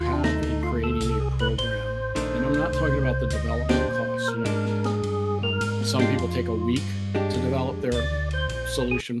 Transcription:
Already playing: D#2 F4
0.13 D4
0.24 A3 D#4, snare, ride
0.42 D2, ride
0.63 F4
0.83 A4
1.00 C2, hi-hat pedal, ride
1.20 G#4
1.39 B4, ride
1.58 A1 C5, ride
2.15 A#1 D#3 A3 D4, hi-hat pedal, ride
2.54 ride
2.72 C2, ride
3.30 D2 D#5, hi-hat pedal, ride
3.69 G#3 D4 G4 C5, snare, ride
3.88 A#2
4.28 A#4
4.45 G#2 G#3 D4, hi-hat pedal, ride
4.66 snare
4.84 G#4, snare, ride
5.03 G2, ride
5.43 A#4
5.61 G#2, hi-hat pedal, ride
5.81 snare
5.99 G#3 D4 F4 G4, snare, ride
6.18 F2, ride
6.76 G2, hi-hat pedal, ride
7.15 G#3 D4 G4
7.34 F2, ride
7.72 F2
7.91 D2 D5, hi-hat pedal, ride
8.31 C5, ride
8.48 A#1, ride
8.91 G#4

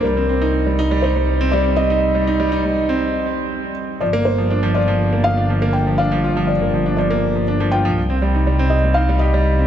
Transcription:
0.03 C2 G3 A#4
0.17 C4
0.29 C4
0.42 D#4
0.66 G3
0.79 D#4
0.91 G3
1.02 D#4 C5
1.16 G3
1.41 C4
1.52 G3 D5
1.65 C4
1.76 C4 D#5
1.90 D#4
2.15 G3
2.27 D#4
2.40 G3
2.52 D#4
2.64 G3
2.89 C4
4.01 G1 F3 D5
4.13 A#3
4.25 C5
4.38 F3
4.50 D4
4.63 F3
4.74 F4 D5
4.88 F3
5.13 A#3
5.24 F3 F5
5.37 D4
5.50 F3
5.62 A#3
5.73 G5
5.87 F3
5.98 D4 F5
6.12 F3
6.24 F4
6.37 F3
6.47 D5
6.62 A#3
6.74 F3
6.86 D4
6.97 F3 D5
7.11 A#3
7.36 F3
7.48 D4
7.60 F3
7.71 F4 G5
7.85 F3
7.97 C2
8.10 C4
8.22 G3
8.35 D#4
8.47 G3
8.59 C4
8.70 D#5
8.84 G3
8.94 D#4 F5
9.09 G3
9.19 G4 D#5
9.34 G3
9.59 C4

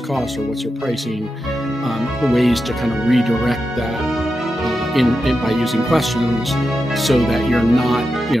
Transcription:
Already playing: C#3 B3 D#4 F#4
0.02 G#3
0.07 E4
0.13 C#2 C#3 G#4 E5
0.17 C#4
0.36 C#3 G#4 C#5
0.79 C#3 G#4 E5
1.01 D#3 G#4 C#5
1.21 E3 G#4
1.26 C#3
1.30 G#3
1.35 E4
1.39 G#4
1.43 C#2 C#3 E3 G#3 C#4 G#4 C#5 E5 G#5
1.65 C#2 G#4
1.86 D#4 D#5
2.07 C#2 E4 C#5 E5
2.28 C#2 G#4
2.48 C#2 B3 E4 B4
2.53 C#3
2.58 F#3
2.62 F#4
2.67 A#4 F#5 A#5
2.71 C#2 F#3 A#3 F#4 C#5 F#5
2.92 C#2 A#4
3.33 C#2 C#5
3.54 C#2 A#4
3.75 C#2 F#4
3.80 D#3
3.84 F#3
3.88 D#4
3.93 D#3 D#4 A#4 D#5
3.98 D#2 D#5
4.17 D#2 F#4
4.37 E4 E5
4.58 D#2 F#4 A#4 F#5
4.79 D#2 F#4
5.01 D#2 B2 C#4 D#4 C#5
5.10 F#3
5.14 D#4
5.18 B3 F#4 B4 D#5
5.23 B1 F#3 B3 F#5 B5
5.42 B1 B4
5.84 B1 D#5
6.05 B1 B4
6.26 B1 C#3 F#4
6.35 C#4
6.39 E4
6.43 C#2 E3 G#4 C#5 E5
6.47 C#3 G#3 C#4 E4 C#5 E5 G#5
6.67 C#5 E5 G#5
6.87 D#4 C#5 D#5 E5 G#5
7.08 C#2 E4 C#5 E5 G#5
7.29 C#5 E5 G#5
7.50 C#4 C#5 E5 G#5
7.54 D#3 C#5
7.59 A#3
7.63 D#4
7.68 F#4 F#5
7.72 D#2 D#3 F#3 A#3 F#4 A#4 D#5 F#5
7.92 A#4 D#5 F#5
8.13 G#4 A#4 D#5 F#5 G#5

